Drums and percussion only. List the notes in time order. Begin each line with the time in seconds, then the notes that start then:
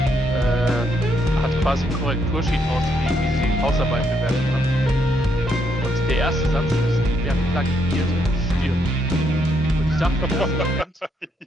0.07 kick, ride
0.42 kick, ride
0.67 snare, ride
1.02 ride
1.16 snare
1.27 kick, ride
1.62 kick, ride
1.90 snare
2.05 high tom
2.23 mid tom
2.35 floor tom
2.48 kick, crash, ride
2.83 ride
3.08 snare, ride
3.43 kick, ride
3.58 snare
3.68 kick, ride
4.03 ride
4.29 snare, ride
4.64 ride
4.89 kick, ride
5.24 kick, ride
5.49 snare, ride
5.85 ride
6.09 kick, ride
6.45 kick, ride
6.70 snare, ride
7.05 kick, ride
7.30 kick, ride
7.65 ride
7.90 snare, ride
8.25 kick, ride
8.50 kick, ride
8.85 ride
9.10 snare, ride
9.45 ride
9.70 kick, ride
10.05 kick, ride
10.30 snare, ride
10.65 ride